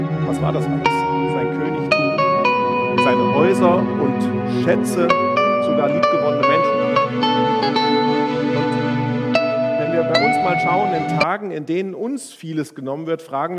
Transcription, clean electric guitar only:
0.86 A#4
1.92 D#5
2.18 C#5
2.45 B4
2.98 B4
5.10 C#5
5.37 D5
6.03 D5
6.43 C#5
6.96 C#5
7.23 A4
7.63 G#4
7.76 A4
9.35 E5
10.15 F#5

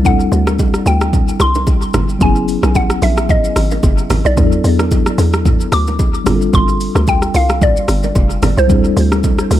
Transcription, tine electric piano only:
0.03 G3 C4 D4 E4
0.08 A4
2.19 F#3 B3 C#4 E4
2.24 G#4
4.35 F#3 B3 D4 E4
4.40 G#4
4.47 A4
6.24 G3 C4 D4 F4
6.29 G#4
6.36 A4
8.68 G3 C4 D4 E4
8.73 G#4
8.79 A4

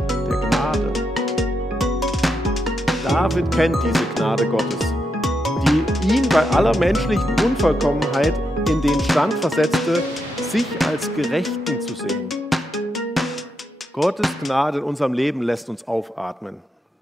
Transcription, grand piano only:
Already playing: C#3 F#3 C#4 F#4 C#5
3.07 B2 E3 G#3 C#4
3.12 E4
6.50 B2 C#3 F#3 F#4
6.54 C#5

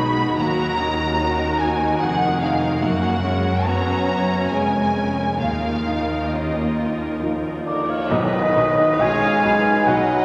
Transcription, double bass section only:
Already playing: B1
0.37 D#2
2.02 F1
2.82 F#1
4.51 F1
5.40 D#2
8.10 B1
8.55 B1
9.00 B1
9.43 B1
9.85 B1

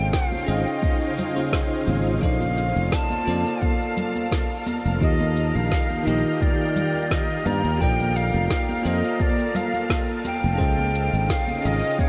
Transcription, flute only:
Already playing: G5
0.13 F5
0.48 D#5
2.24 F5
2.94 A5
3.63 F5
5.02 D#5
5.55 F5
6.00 F5
6.07 D#5
6.42 D5
7.11 D#5
7.46 A#5
7.81 G5
8.16 F5
8.79 F5
8.87 D#5
9.22 D5
9.56 F5
10.26 G5
11.31 F5
11.66 D#5
12.00 C#5

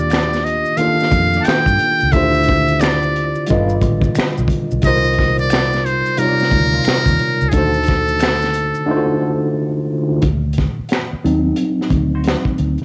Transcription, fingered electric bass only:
Already playing: D#2
1.12 F2
1.47 muted fingered electric bass stroke
1.66 G2
2.03 C#2
2.13 D2
3.51 G1
3.82 A1
4.17 muted fingered electric bass stroke
4.38 B1
4.72 B1
4.84 C2
6.52 D2
6.87 muted fingered electric bass stroke
7.06 D#2
7.42 C#2
7.53 D2
10.23 D2
10.79 muted fingered electric bass stroke
11.13 muted fingered electric bass stroke
11.25 D#2
11.91 D2
12.59 D2
12.81 D3

